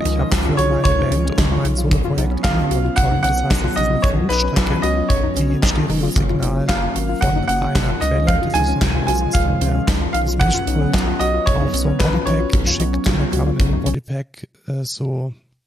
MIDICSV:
0, 0, Header, 1, 6, 480
1, 0, Start_track
1, 0, Tempo, 530973
1, 1730, Time_signature, 4, 2, 24, 8
1, 12606, End_track
2, 0, Start_track
2, 0, Title_t, "Grand piano"
2, 0, Program_c, 0, 0
2, 0, Note_on_c, 0, 75, 90
2, 250, Note_off_c, 0, 75, 0
2, 517, Note_on_c, 0, 73, 110
2, 743, Note_off_c, 0, 73, 0
2, 756, Note_on_c, 0, 73, 116
2, 1447, Note_off_c, 0, 73, 0
2, 2197, Note_on_c, 0, 77, 105
2, 2676, Note_on_c, 0, 78, 121
2, 2698, Note_off_c, 0, 77, 0
2, 2903, Note_off_c, 0, 78, 0
2, 2917, Note_on_c, 0, 78, 127
2, 3397, Note_on_c, 0, 75, 105
2, 3418, Note_off_c, 0, 78, 0
2, 3637, Note_on_c, 0, 73, 105
2, 3651, Note_off_c, 0, 75, 0
2, 3692, Note_off_c, 0, 73, 0
2, 3877, Note_on_c, 0, 71, 111
2, 4357, Note_on_c, 0, 75, 94
2, 4378, Note_off_c, 0, 71, 0
2, 4597, Note_on_c, 0, 73, 90
2, 4611, Note_off_c, 0, 75, 0
2, 5049, Note_off_c, 0, 73, 0
2, 6037, Note_on_c, 0, 77, 93
2, 6517, Note_on_c, 0, 78, 106
2, 6538, Note_off_c, 0, 77, 0
2, 6744, Note_off_c, 0, 78, 0
2, 6758, Note_on_c, 0, 78, 113
2, 7237, Note_on_c, 0, 75, 92
2, 7259, Note_off_c, 0, 78, 0
2, 7477, Note_on_c, 0, 77, 109
2, 7491, Note_off_c, 0, 75, 0
2, 7717, Note_on_c, 0, 80, 127
2, 7731, Note_off_c, 0, 77, 0
2, 8183, Note_off_c, 0, 80, 0
2, 8197, Note_on_c, 0, 80, 105
2, 8436, Note_on_c, 0, 77, 101
2, 8451, Note_off_c, 0, 80, 0
2, 8889, Note_off_c, 0, 77, 0
2, 9155, Note_on_c, 0, 77, 108
2, 9211, Note_off_c, 0, 77, 0
2, 9397, Note_on_c, 0, 78, 117
2, 10118, Note_on_c, 0, 75, 103
2, 10146, Note_off_c, 0, 78, 0
2, 10358, Note_on_c, 0, 73, 107
2, 10372, Note_off_c, 0, 75, 0
2, 10839, Note_on_c, 0, 71, 95
2, 10859, Note_off_c, 0, 73, 0
2, 11079, Note_on_c, 0, 73, 94
2, 11092, Note_off_c, 0, 71, 0
2, 12606, Note_off_c, 0, 73, 0
2, 12606, End_track
3, 0, Start_track
3, 0, Title_t, "Synth arpeggio sound"
3, 0, Program_c, 1, 84
3, 51, Note_on_c, 1, 63, 84
3, 111, Note_off_c, 1, 63, 0
3, 171, Note_on_c, 1, 61, 80
3, 231, Note_off_c, 1, 61, 0
3, 290, Note_on_c, 1, 65, 84
3, 351, Note_off_c, 1, 65, 0
3, 410, Note_on_c, 1, 65, 78
3, 471, Note_off_c, 1, 65, 0
3, 530, Note_on_c, 1, 66, 81
3, 590, Note_off_c, 1, 66, 0
3, 650, Note_on_c, 1, 65, 79
3, 771, Note_off_c, 1, 65, 0
3, 890, Note_on_c, 1, 63, 77
3, 951, Note_off_c, 1, 63, 0
3, 1010, Note_on_c, 1, 61, 87
3, 1071, Note_off_c, 1, 61, 0
3, 1130, Note_on_c, 1, 61, 76
3, 1191, Note_off_c, 1, 61, 0
3, 1251, Note_on_c, 1, 63, 88
3, 1311, Note_off_c, 1, 63, 0
3, 1371, Note_on_c, 1, 65, 79
3, 1431, Note_off_c, 1, 65, 0
3, 1490, Note_on_c, 1, 63, 83
3, 1551, Note_off_c, 1, 63, 0
3, 1610, Note_on_c, 1, 65, 77
3, 1671, Note_off_c, 1, 65, 0
3, 1850, Note_on_c, 1, 65, 80
3, 1911, Note_off_c, 1, 65, 0
3, 1970, Note_on_c, 1, 63, 82
3, 2031, Note_off_c, 1, 63, 0
3, 2090, Note_on_c, 1, 61, 83
3, 2150, Note_off_c, 1, 61, 0
3, 2210, Note_on_c, 1, 65, 85
3, 2271, Note_off_c, 1, 65, 0
3, 2330, Note_on_c, 1, 65, 79
3, 2391, Note_off_c, 1, 65, 0
3, 2450, Note_on_c, 1, 66, 85
3, 2511, Note_off_c, 1, 66, 0
3, 2571, Note_on_c, 1, 65, 79
3, 2692, Note_off_c, 1, 65, 0
3, 2811, Note_on_c, 1, 63, 75
3, 2871, Note_off_c, 1, 63, 0
3, 2931, Note_on_c, 1, 61, 83
3, 2991, Note_off_c, 1, 61, 0
3, 3050, Note_on_c, 1, 61, 77
3, 3111, Note_off_c, 1, 61, 0
3, 3171, Note_on_c, 1, 63, 89
3, 3231, Note_off_c, 1, 63, 0
3, 3290, Note_on_c, 1, 65, 76
3, 3351, Note_off_c, 1, 65, 0
3, 3410, Note_on_c, 1, 63, 84
3, 3471, Note_off_c, 1, 63, 0
3, 3530, Note_on_c, 1, 65, 79
3, 3591, Note_off_c, 1, 65, 0
3, 3770, Note_on_c, 1, 65, 78
3, 3831, Note_off_c, 1, 65, 0
3, 3890, Note_on_c, 1, 63, 83
3, 3951, Note_off_c, 1, 63, 0
3, 4010, Note_on_c, 1, 61, 81
3, 4071, Note_off_c, 1, 61, 0
3, 4130, Note_on_c, 1, 65, 89
3, 4191, Note_off_c, 1, 65, 0
3, 4250, Note_on_c, 1, 65, 79
3, 4311, Note_off_c, 1, 65, 0
3, 4370, Note_on_c, 1, 66, 82
3, 4431, Note_off_c, 1, 66, 0
3, 4490, Note_on_c, 1, 65, 77
3, 4611, Note_off_c, 1, 65, 0
3, 4730, Note_on_c, 1, 63, 77
3, 4791, Note_off_c, 1, 63, 0
3, 4850, Note_on_c, 1, 61, 84
3, 4910, Note_off_c, 1, 61, 0
3, 4970, Note_on_c, 1, 61, 75
3, 5031, Note_off_c, 1, 61, 0
3, 5090, Note_on_c, 1, 63, 89
3, 5151, Note_off_c, 1, 63, 0
3, 5210, Note_on_c, 1, 65, 80
3, 5271, Note_off_c, 1, 65, 0
3, 5330, Note_on_c, 1, 63, 80
3, 5391, Note_off_c, 1, 63, 0
3, 5450, Note_on_c, 1, 65, 79
3, 5511, Note_off_c, 1, 65, 0
3, 5690, Note_on_c, 1, 65, 79
3, 5751, Note_off_c, 1, 65, 0
3, 5810, Note_on_c, 1, 63, 84
3, 5871, Note_off_c, 1, 63, 0
3, 5931, Note_on_c, 1, 61, 80
3, 5991, Note_off_c, 1, 61, 0
3, 6050, Note_on_c, 1, 65, 85
3, 6111, Note_off_c, 1, 65, 0
3, 6170, Note_on_c, 1, 65, 81
3, 6231, Note_off_c, 1, 65, 0
3, 6290, Note_on_c, 1, 66, 82
3, 6350, Note_off_c, 1, 66, 0
3, 6410, Note_on_c, 1, 65, 78
3, 6531, Note_off_c, 1, 65, 0
3, 6650, Note_on_c, 1, 63, 78
3, 6711, Note_off_c, 1, 63, 0
3, 6770, Note_on_c, 1, 61, 86
3, 6831, Note_off_c, 1, 61, 0
3, 6890, Note_on_c, 1, 61, 76
3, 6951, Note_off_c, 1, 61, 0
3, 7010, Note_on_c, 1, 63, 87
3, 7071, Note_off_c, 1, 63, 0
3, 7131, Note_on_c, 1, 65, 82
3, 7191, Note_off_c, 1, 65, 0
3, 7250, Note_on_c, 1, 63, 81
3, 7311, Note_off_c, 1, 63, 0
3, 7370, Note_on_c, 1, 65, 74
3, 7431, Note_off_c, 1, 65, 0
3, 7610, Note_on_c, 1, 65, 81
3, 7670, Note_off_c, 1, 65, 0
3, 7730, Note_on_c, 1, 63, 83
3, 7791, Note_off_c, 1, 63, 0
3, 7850, Note_on_c, 1, 61, 82
3, 7911, Note_off_c, 1, 61, 0
3, 7970, Note_on_c, 1, 65, 86
3, 8031, Note_off_c, 1, 65, 0
3, 8091, Note_on_c, 1, 65, 78
3, 8151, Note_off_c, 1, 65, 0
3, 8210, Note_on_c, 1, 66, 81
3, 8271, Note_off_c, 1, 66, 0
3, 8331, Note_on_c, 1, 65, 80
3, 8452, Note_off_c, 1, 65, 0
3, 8571, Note_on_c, 1, 63, 76
3, 8631, Note_off_c, 1, 63, 0
3, 8691, Note_on_c, 1, 61, 87
3, 8751, Note_off_c, 1, 61, 0
3, 8811, Note_on_c, 1, 61, 76
3, 8871, Note_off_c, 1, 61, 0
3, 8931, Note_on_c, 1, 63, 89
3, 8991, Note_off_c, 1, 63, 0
3, 9051, Note_on_c, 1, 65, 80
3, 9111, Note_off_c, 1, 65, 0
3, 9171, Note_on_c, 1, 63, 83
3, 9231, Note_off_c, 1, 63, 0
3, 9291, Note_on_c, 1, 65, 77
3, 9351, Note_off_c, 1, 65, 0
3, 9530, Note_on_c, 1, 65, 79
3, 9591, Note_off_c, 1, 65, 0
3, 9650, Note_on_c, 1, 63, 82
3, 9711, Note_off_c, 1, 63, 0
3, 9771, Note_on_c, 1, 61, 84
3, 9831, Note_off_c, 1, 61, 0
3, 9890, Note_on_c, 1, 65, 89
3, 9951, Note_off_c, 1, 65, 0
3, 10011, Note_on_c, 1, 65, 79
3, 10071, Note_off_c, 1, 65, 0
3, 10131, Note_on_c, 1, 66, 85
3, 10192, Note_off_c, 1, 66, 0
3, 10251, Note_on_c, 1, 65, 76
3, 10372, Note_off_c, 1, 65, 0
3, 10491, Note_on_c, 1, 63, 75
3, 10551, Note_off_c, 1, 63, 0
3, 10611, Note_on_c, 1, 61, 86
3, 10671, Note_off_c, 1, 61, 0
3, 10731, Note_on_c, 1, 61, 77
3, 10791, Note_off_c, 1, 61, 0
3, 10851, Note_on_c, 1, 63, 93
3, 10911, Note_off_c, 1, 63, 0
3, 10971, Note_on_c, 1, 65, 83
3, 11031, Note_off_c, 1, 65, 0
3, 11091, Note_on_c, 1, 63, 86
3, 11151, Note_off_c, 1, 63, 0
3, 11211, Note_on_c, 1, 65, 77
3, 11271, Note_off_c, 1, 65, 0
3, 11451, Note_on_c, 1, 65, 80
3, 11511, Note_off_c, 1, 65, 0
3, 11571, Note_on_c, 1, 63, 82
3, 11631, Note_off_c, 1, 63, 0
3, 11690, Note_on_c, 1, 61, 84
3, 11751, Note_off_c, 1, 61, 0
3, 11811, Note_on_c, 1, 65, 89
3, 11871, Note_off_c, 1, 65, 0
3, 11931, Note_on_c, 1, 65, 78
3, 11991, Note_off_c, 1, 65, 0
3, 12050, Note_on_c, 1, 66, 85
3, 12111, Note_off_c, 1, 66, 0
3, 12171, Note_on_c, 1, 65, 79
3, 12292, Note_off_c, 1, 65, 0
3, 12411, Note_on_c, 1, 63, 77
3, 12471, Note_off_c, 1, 63, 0
3, 12531, Note_on_c, 1, 61, 86
3, 12591, Note_off_c, 1, 61, 0
3, 12606, End_track
4, 0, Start_track
4, 0, Title_t, "Analog synth pad"
4, 0, Program_c, 2, 89
4, 0, Note_on_c, 2, 51, 82
4, 0, Note_on_c, 2, 53, 76
4, 0, Note_on_c, 2, 56, 77
4, 0, Note_on_c, 2, 61, 89
4, 0, Note_on_c, 2, 65, 90
4, 1454, Note_off_c, 2, 61, 0
4, 1471, Note_off_c, 2, 51, 0
4, 1471, Note_off_c, 2, 53, 0
4, 1471, Note_off_c, 2, 56, 0
4, 1471, Note_off_c, 2, 65, 0
4, 1491, Note_on_c, 2, 54, 82
4, 1491, Note_on_c, 2, 59, 74
4, 1491, Note_on_c, 2, 61, 93
4, 5534, Note_off_c, 2, 59, 0
4, 5570, Note_on_c, 2, 58, 77
4, 7214, Note_off_c, 2, 54, 0
4, 7233, Note_off_c, 2, 58, 0
4, 7249, Note_on_c, 2, 51, 86
4, 7249, Note_on_c, 2, 53, 77
4, 7249, Note_on_c, 2, 56, 78
4, 7250, Note_on_c, 2, 65, 93
4, 9134, Note_off_c, 2, 61, 0
4, 9150, Note_off_c, 2, 53, 0
4, 9151, Note_off_c, 2, 51, 0
4, 9151, Note_off_c, 2, 56, 0
4, 9151, Note_off_c, 2, 65, 0
4, 9170, Note_on_c, 2, 54, 82
4, 9170, Note_on_c, 2, 59, 76
4, 9170, Note_on_c, 2, 61, 91
4, 12606, Note_off_c, 2, 54, 0
4, 12606, Note_off_c, 2, 59, 0
4, 12606, Note_off_c, 2, 61, 0
4, 12606, End_track
5, 0, Start_track
5, 0, Title_t, "Analog synth bass"
5, 0, Program_c, 3, 38
5, 50, Note_on_c, 3, 37, 105
5, 218, Note_off_c, 3, 37, 0
5, 290, Note_on_c, 3, 37, 102
5, 458, Note_off_c, 3, 37, 0
5, 530, Note_on_c, 3, 35, 96
5, 698, Note_off_c, 3, 35, 0
5, 771, Note_on_c, 3, 37, 116
5, 939, Note_off_c, 3, 37, 0
5, 1010, Note_on_c, 3, 37, 98
5, 1178, Note_off_c, 3, 37, 0
5, 1251, Note_on_c, 3, 37, 108
5, 1418, Note_off_c, 3, 37, 0
5, 1490, Note_on_c, 3, 35, 104
5, 1826, Note_off_c, 3, 35, 0
5, 1971, Note_on_c, 3, 35, 112
5, 2139, Note_off_c, 3, 35, 0
5, 2211, Note_on_c, 3, 35, 111
5, 2378, Note_off_c, 3, 35, 0
5, 2451, Note_on_c, 3, 35, 101
5, 2619, Note_off_c, 3, 35, 0
5, 2691, Note_on_c, 3, 35, 108
5, 2859, Note_off_c, 3, 35, 0
5, 2931, Note_on_c, 3, 35, 99
5, 3099, Note_off_c, 3, 35, 0
5, 3171, Note_on_c, 3, 35, 104
5, 3338, Note_off_c, 3, 35, 0
5, 3411, Note_on_c, 3, 34, 97
5, 3579, Note_off_c, 3, 34, 0
5, 3650, Note_on_c, 3, 35, 115
5, 3818, Note_off_c, 3, 35, 0
5, 3891, Note_on_c, 3, 35, 109
5, 4059, Note_off_c, 3, 35, 0
5, 4130, Note_on_c, 3, 35, 102
5, 4298, Note_off_c, 3, 35, 0
5, 4371, Note_on_c, 3, 37, 91
5, 4539, Note_off_c, 3, 37, 0
5, 4611, Note_on_c, 3, 35, 104
5, 4778, Note_off_c, 3, 35, 0
5, 4851, Note_on_c, 3, 35, 94
5, 5019, Note_off_c, 3, 35, 0
5, 5090, Note_on_c, 3, 35, 117
5, 5258, Note_off_c, 3, 35, 0
5, 5331, Note_on_c, 3, 29, 102
5, 5498, Note_off_c, 3, 29, 0
5, 5570, Note_on_c, 3, 30, 119
5, 5738, Note_off_c, 3, 30, 0
5, 5811, Note_on_c, 3, 30, 107
5, 5979, Note_off_c, 3, 30, 0
5, 6050, Note_on_c, 3, 30, 110
5, 6218, Note_off_c, 3, 30, 0
5, 6290, Note_on_c, 3, 32, 97
5, 6458, Note_off_c, 3, 32, 0
5, 6531, Note_on_c, 3, 30, 110
5, 6699, Note_off_c, 3, 30, 0
5, 6770, Note_on_c, 3, 30, 100
5, 6938, Note_off_c, 3, 30, 0
5, 7010, Note_on_c, 3, 30, 111
5, 7178, Note_off_c, 3, 30, 0
5, 7250, Note_on_c, 3, 37, 106
5, 7586, Note_off_c, 3, 37, 0
5, 7730, Note_on_c, 3, 37, 104
5, 7898, Note_off_c, 3, 37, 0
5, 7970, Note_on_c, 3, 37, 102
5, 8138, Note_off_c, 3, 37, 0
5, 8210, Note_on_c, 3, 35, 98
5, 8378, Note_off_c, 3, 35, 0
5, 8451, Note_on_c, 3, 37, 108
5, 8619, Note_off_c, 3, 37, 0
5, 8690, Note_on_c, 3, 37, 101
5, 8858, Note_off_c, 3, 37, 0
5, 8931, Note_on_c, 3, 37, 110
5, 9098, Note_off_c, 3, 37, 0
5, 9170, Note_on_c, 3, 35, 99
5, 9506, Note_off_c, 3, 35, 0
5, 9650, Note_on_c, 3, 35, 111
5, 9818, Note_off_c, 3, 35, 0
5, 9890, Note_on_c, 3, 35, 114
5, 10058, Note_off_c, 3, 35, 0
5, 10130, Note_on_c, 3, 35, 103
5, 10298, Note_off_c, 3, 35, 0
5, 10371, Note_on_c, 3, 35, 112
5, 10539, Note_off_c, 3, 35, 0
5, 10610, Note_on_c, 3, 35, 99
5, 10778, Note_off_c, 3, 35, 0
5, 10851, Note_on_c, 3, 35, 109
5, 11018, Note_off_c, 3, 35, 0
5, 11091, Note_on_c, 3, 34, 98
5, 11259, Note_off_c, 3, 34, 0
5, 11330, Note_on_c, 3, 35, 113
5, 11498, Note_off_c, 3, 35, 0
5, 11571, Note_on_c, 3, 35, 108
5, 11738, Note_off_c, 3, 35, 0
5, 11810, Note_on_c, 3, 35, 100
5, 11978, Note_off_c, 3, 35, 0
5, 12050, Note_on_c, 3, 37, 91
5, 12218, Note_off_c, 3, 37, 0
5, 12291, Note_on_c, 3, 35, 110
5, 12459, Note_off_c, 3, 35, 0
5, 12530, Note_on_c, 3, 35, 92
5, 12606, Note_off_c, 3, 35, 0
5, 12606, End_track
6, 0, Start_track
6, 0, Title_t, "Drums"
6, 49, Note_on_c, 9, 42, 82
6, 139, Note_off_c, 9, 42, 0
6, 290, Note_on_c, 9, 36, 126
6, 290, Note_on_c, 9, 38, 121
6, 290, Note_on_c, 9, 39, 107
6, 290, Note_on_c, 9, 42, 84
6, 380, Note_off_c, 9, 38, 0
6, 380, Note_off_c, 9, 39, 0
6, 380, Note_off_c, 9, 42, 0
6, 381, Note_off_c, 9, 36, 0
6, 530, Note_on_c, 9, 42, 84
6, 620, Note_off_c, 9, 42, 0
6, 770, Note_on_c, 9, 42, 90
6, 771, Note_on_c, 9, 36, 113
6, 860, Note_off_c, 9, 42, 0
6, 861, Note_off_c, 9, 36, 0
6, 1011, Note_on_c, 9, 42, 84
6, 1101, Note_off_c, 9, 42, 0
6, 1249, Note_on_c, 9, 38, 119
6, 1249, Note_on_c, 9, 39, 96
6, 1250, Note_on_c, 9, 42, 90
6, 1251, Note_on_c, 9, 36, 127
6, 1340, Note_off_c, 9, 38, 0
6, 1340, Note_off_c, 9, 39, 0
6, 1340, Note_off_c, 9, 42, 0
6, 1341, Note_off_c, 9, 36, 0
6, 1490, Note_on_c, 9, 42, 78
6, 1581, Note_off_c, 9, 42, 0
6, 1730, Note_on_c, 9, 36, 127
6, 1730, Note_on_c, 9, 42, 74
6, 1821, Note_off_c, 9, 36, 0
6, 1821, Note_off_c, 9, 42, 0
6, 1969, Note_on_c, 9, 42, 82
6, 2059, Note_off_c, 9, 42, 0
6, 2210, Note_on_c, 9, 36, 125
6, 2210, Note_on_c, 9, 38, 125
6, 2210, Note_on_c, 9, 39, 110
6, 2210, Note_on_c, 9, 42, 84
6, 2300, Note_off_c, 9, 42, 0
6, 2301, Note_off_c, 9, 36, 0
6, 2301, Note_off_c, 9, 38, 0
6, 2301, Note_off_c, 9, 39, 0
6, 2450, Note_on_c, 9, 42, 82
6, 2540, Note_off_c, 9, 42, 0
6, 2691, Note_on_c, 9, 36, 114
6, 2691, Note_on_c, 9, 42, 85
6, 2781, Note_off_c, 9, 36, 0
6, 2781, Note_off_c, 9, 42, 0
6, 2931, Note_on_c, 9, 42, 83
6, 3022, Note_off_c, 9, 42, 0
6, 3170, Note_on_c, 9, 38, 118
6, 3170, Note_on_c, 9, 39, 99
6, 3170, Note_on_c, 9, 42, 91
6, 3171, Note_on_c, 9, 36, 127
6, 3260, Note_off_c, 9, 38, 0
6, 3260, Note_off_c, 9, 39, 0
6, 3261, Note_off_c, 9, 36, 0
6, 3261, Note_off_c, 9, 42, 0
6, 3411, Note_on_c, 9, 42, 74
6, 3501, Note_off_c, 9, 42, 0
6, 3650, Note_on_c, 9, 36, 125
6, 3650, Note_on_c, 9, 42, 70
6, 3740, Note_off_c, 9, 36, 0
6, 3740, Note_off_c, 9, 42, 0
6, 3889, Note_on_c, 9, 42, 78
6, 3979, Note_off_c, 9, 42, 0
6, 4130, Note_on_c, 9, 36, 121
6, 4130, Note_on_c, 9, 38, 124
6, 4130, Note_on_c, 9, 39, 114
6, 4130, Note_on_c, 9, 42, 89
6, 4220, Note_off_c, 9, 38, 0
6, 4220, Note_off_c, 9, 39, 0
6, 4220, Note_off_c, 9, 42, 0
6, 4221, Note_off_c, 9, 36, 0
6, 4369, Note_on_c, 9, 42, 82
6, 4460, Note_off_c, 9, 42, 0
6, 4610, Note_on_c, 9, 42, 89
6, 4611, Note_on_c, 9, 36, 117
6, 4700, Note_off_c, 9, 42, 0
6, 4701, Note_off_c, 9, 36, 0
6, 4850, Note_on_c, 9, 42, 82
6, 4941, Note_off_c, 9, 42, 0
6, 5089, Note_on_c, 9, 38, 115
6, 5089, Note_on_c, 9, 39, 96
6, 5090, Note_on_c, 9, 36, 127
6, 5090, Note_on_c, 9, 42, 96
6, 5180, Note_off_c, 9, 38, 0
6, 5180, Note_off_c, 9, 39, 0
6, 5180, Note_off_c, 9, 42, 0
6, 5181, Note_off_c, 9, 36, 0
6, 5330, Note_on_c, 9, 46, 77
6, 5420, Note_off_c, 9, 46, 0
6, 5570, Note_on_c, 9, 36, 127
6, 5570, Note_on_c, 9, 42, 69
6, 5660, Note_off_c, 9, 36, 0
6, 5660, Note_off_c, 9, 42, 0
6, 5809, Note_on_c, 9, 42, 79
6, 5899, Note_off_c, 9, 42, 0
6, 6049, Note_on_c, 9, 42, 87
6, 6050, Note_on_c, 9, 36, 127
6, 6050, Note_on_c, 9, 38, 127
6, 6050, Note_on_c, 9, 39, 110
6, 6140, Note_off_c, 9, 36, 0
6, 6140, Note_off_c, 9, 38, 0
6, 6140, Note_off_c, 9, 39, 0
6, 6140, Note_off_c, 9, 42, 0
6, 6290, Note_on_c, 9, 42, 86
6, 6380, Note_off_c, 9, 42, 0
6, 6530, Note_on_c, 9, 42, 88
6, 6531, Note_on_c, 9, 36, 112
6, 6620, Note_off_c, 9, 42, 0
6, 6621, Note_off_c, 9, 36, 0
6, 6771, Note_on_c, 9, 42, 80
6, 6862, Note_off_c, 9, 42, 0
6, 7010, Note_on_c, 9, 36, 127
6, 7010, Note_on_c, 9, 38, 114
6, 7010, Note_on_c, 9, 39, 97
6, 7010, Note_on_c, 9, 42, 91
6, 7100, Note_off_c, 9, 38, 0
6, 7100, Note_off_c, 9, 39, 0
6, 7101, Note_off_c, 9, 36, 0
6, 7101, Note_off_c, 9, 42, 0
6, 7250, Note_on_c, 9, 42, 77
6, 7341, Note_off_c, 9, 42, 0
6, 7490, Note_on_c, 9, 36, 124
6, 7490, Note_on_c, 9, 42, 72
6, 7580, Note_off_c, 9, 36, 0
6, 7580, Note_off_c, 9, 42, 0
6, 7728, Note_on_c, 9, 42, 80
6, 7819, Note_off_c, 9, 42, 0
6, 7969, Note_on_c, 9, 38, 127
6, 7969, Note_on_c, 9, 39, 106
6, 7969, Note_on_c, 9, 42, 88
6, 7970, Note_on_c, 9, 36, 121
6, 8060, Note_off_c, 9, 36, 0
6, 8060, Note_off_c, 9, 38, 0
6, 8060, Note_off_c, 9, 39, 0
6, 8060, Note_off_c, 9, 42, 0
6, 8210, Note_on_c, 9, 42, 85
6, 8300, Note_off_c, 9, 42, 0
6, 8450, Note_on_c, 9, 42, 87
6, 8451, Note_on_c, 9, 36, 114
6, 8541, Note_off_c, 9, 36, 0
6, 8541, Note_off_c, 9, 42, 0
6, 8691, Note_on_c, 9, 42, 85
6, 8781, Note_off_c, 9, 42, 0
6, 8930, Note_on_c, 9, 36, 126
6, 8930, Note_on_c, 9, 38, 117
6, 8930, Note_on_c, 9, 39, 97
6, 8930, Note_on_c, 9, 42, 92
6, 9020, Note_off_c, 9, 38, 0
6, 9020, Note_off_c, 9, 39, 0
6, 9021, Note_off_c, 9, 36, 0
6, 9021, Note_off_c, 9, 42, 0
6, 9171, Note_on_c, 9, 42, 76
6, 9261, Note_off_c, 9, 42, 0
6, 9410, Note_on_c, 9, 36, 122
6, 9410, Note_on_c, 9, 42, 71
6, 9500, Note_off_c, 9, 36, 0
6, 9500, Note_off_c, 9, 42, 0
6, 9649, Note_on_c, 9, 42, 81
6, 9739, Note_off_c, 9, 42, 0
6, 9890, Note_on_c, 9, 36, 122
6, 9890, Note_on_c, 9, 38, 125
6, 9890, Note_on_c, 9, 39, 108
6, 9890, Note_on_c, 9, 42, 87
6, 9980, Note_off_c, 9, 38, 0
6, 9980, Note_off_c, 9, 39, 0
6, 9980, Note_off_c, 9, 42, 0
6, 9981, Note_off_c, 9, 36, 0
6, 10130, Note_on_c, 9, 42, 85
6, 10221, Note_off_c, 9, 42, 0
6, 10370, Note_on_c, 9, 42, 90
6, 10371, Note_on_c, 9, 36, 113
6, 10461, Note_off_c, 9, 36, 0
6, 10461, Note_off_c, 9, 42, 0
6, 10611, Note_on_c, 9, 42, 85
6, 10701, Note_off_c, 9, 42, 0
6, 10849, Note_on_c, 9, 38, 112
6, 10849, Note_on_c, 9, 39, 98
6, 10850, Note_on_c, 9, 42, 91
6, 10851, Note_on_c, 9, 36, 127
6, 10940, Note_off_c, 9, 38, 0
6, 10940, Note_off_c, 9, 39, 0
6, 10940, Note_off_c, 9, 42, 0
6, 10941, Note_off_c, 9, 36, 0
6, 11090, Note_on_c, 9, 42, 76
6, 11181, Note_off_c, 9, 42, 0
6, 11330, Note_on_c, 9, 36, 127
6, 11330, Note_on_c, 9, 42, 71
6, 11420, Note_off_c, 9, 36, 0
6, 11420, Note_off_c, 9, 42, 0
6, 11568, Note_on_c, 9, 42, 81
6, 11659, Note_off_c, 9, 42, 0
6, 11810, Note_on_c, 9, 36, 125
6, 11810, Note_on_c, 9, 38, 125
6, 11810, Note_on_c, 9, 39, 105
6, 11810, Note_on_c, 9, 42, 86
6, 11900, Note_off_c, 9, 38, 0
6, 11900, Note_off_c, 9, 39, 0
6, 11900, Note_off_c, 9, 42, 0
6, 11901, Note_off_c, 9, 36, 0
6, 12050, Note_on_c, 9, 42, 82
6, 12140, Note_off_c, 9, 42, 0
6, 12290, Note_on_c, 9, 42, 85
6, 12291, Note_on_c, 9, 36, 116
6, 12381, Note_off_c, 9, 36, 0
6, 12381, Note_off_c, 9, 42, 0
6, 12531, Note_on_c, 9, 42, 82
6, 12606, Note_off_c, 9, 42, 0
6, 12606, End_track
0, 0, End_of_file